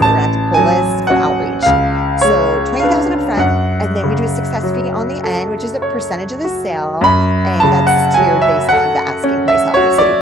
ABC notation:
X:1
M:6/8
L:1/16
Q:3/8=35
K:F#m
V:1 name="Grand piano"
a2 g2 f2 ^e2 c2 e2 | f6 z6 | b2 a f g e f3 e c d |]
V:2 name="Grand piano"
A,,,2 F,2 [CF]2 C,,2 G,2 [DB]2 | F,,2 C,2 F,2 A2 c2 F2 | F,,2 C,2 F,2 A2 C2 F2 |]